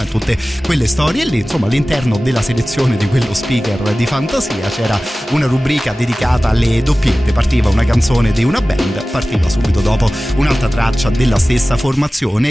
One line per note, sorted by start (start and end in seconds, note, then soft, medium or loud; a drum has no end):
0.00 0.23 G1 medium
0.00 6.18 C3 medium
0.00 6.18 G#3 medium
0.00 6.18 F4 medium
0.00 closed hi-hat medium
0.22 1.06 C2 medium
0.22 kick medium
0.22 snare medium
0.22 closed hi-hat medium
0.43 closed hi-hat medium
0.65 kick loud
0.65 snare medium
0.65 closed hi-hat medium
0.86 closed hi-hat medium
1.07 1.49 F1 loud
1.07 kick loud
1.07 snare medium
1.07 closed hi-hat medium
1.29 closed hi-hat medium
1.50 kick medium
1.50 snare medium
1.50 closed hi-hat medium
1.72 1.92 G1 medium
1.72 closed hi-hat medium
1.93 kick loud
1.93 snare medium
1.93 closed hi-hat medium
2.15 closed hi-hat medium
2.36 kick loud
2.36 snare medium
2.36 closed hi-hat medium
2.57 2.77 G#1 medium
2.57 closed hi-hat medium
2.79 3.21 F1 loud
2.79 kick loud
2.79 snare medium
2.79 closed hi-hat medium
3.00 snare medium
3.00 closed hi-hat medium
3.22 kick medium
3.22 snare medium
3.22 closed hi-hat medium
3.43 3.63 G1 medium
3.43 snare medium
3.43 closed hi-hat medium
3.64 4.49 F1 medium
3.64 kick loud
3.64 snare medium
3.64 closed hi-hat medium
3.86 snare medium
3.86 closed hi-hat medium
4.07 kick loud
4.07 snare medium
4.07 closed hi-hat medium
4.29 snare medium
4.29 closed hi-hat medium
4.50 4.92 F1 loud
4.50 kick loud
4.50 snare medium
4.50 closed hi-hat medium
4.63 snare medium
4.72 snare medium
4.72 closed hi-hat medium
4.85 snare medium
4.93 kick medium
4.93 snare loud
4.93 closed hi-hat medium
5.06 snare medium
5.14 5.35 G1 medium
5.14 snare loud
5.14 closed hi-hat medium
5.28 snare medium
5.28 closed hi-hat soft
5.79 clap loud
6.13 clap medium
6.22 6.64 F1 loud
6.22 11.88 C3 medium
6.22 11.88 G#3 medium
6.22 11.88 F4 medium
6.22 kick loud
6.22 closed hi-hat medium
6.22 sub drop medium
6.43 closed hi-hat medium
6.65 closed hi-hat medium
6.86 7.09 G1 medium
6.86 closed hi-hat medium
7.07 7.92 C2 medium
7.07 snare loud
7.07 closed hi-hat medium
7.29 closed hi-hat medium
7.50 closed hi-hat medium
7.72 closed hi-hat medium
7.93 8.35 F1 loud
7.93 kick loud
7.93 closed hi-hat medium
8.15 closed hi-hat medium
8.36 closed hi-hat medium
8.57 8.78 G1 medium
8.57 closed hi-hat medium
8.79 snare loud
8.79 closed hi-hat medium
9.00 closed hi-hat medium
9.22 closed hi-hat medium
9.35 kick loud
9.43 9.63 G#1 medium
9.43 closed hi-hat medium
9.64 10.06 F1 loud
9.64 kick loud
9.64 closed hi-hat medium
9.86 closed hi-hat medium
10.07 closed hi-hat medium
10.29 10.49 G1 medium
10.29 closed hi-hat medium
10.50 11.35 F1 medium
10.50 snare loud
10.50 closed hi-hat medium
10.72 closed hi-hat medium
10.93 closed hi-hat medium
11.15 closed hi-hat medium
11.36 11.78 F1 loud
11.36 kick loud
11.36 closed hi-hat medium
11.58 closed hi-hat medium
11.79 closed hi-hat medium